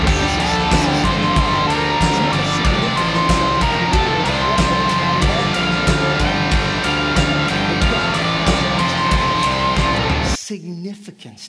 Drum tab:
CC |x---------------|----------------|----------------|----------------|
RD |--x-x-x-x-x-x-x-|x-x-x-x-x-x-x-x-|x-x-x-x-x-x-x-x-|x-x-x-x-x-x-----|
SD |---oo--o----o---|-o-oo-------o---|-o-oo-------o---|-o--o--o----o---|
T1 |----------------|----------------|----------------|-------------o--|
T2 |----------------|----------------|----------------|--------------o-|
FT |----------------|----------------|----------------|---------------o|
BD |o---o-o-o---o---|o---o-o-o---o---|o---o-o-o---o---|o---o---o---o---|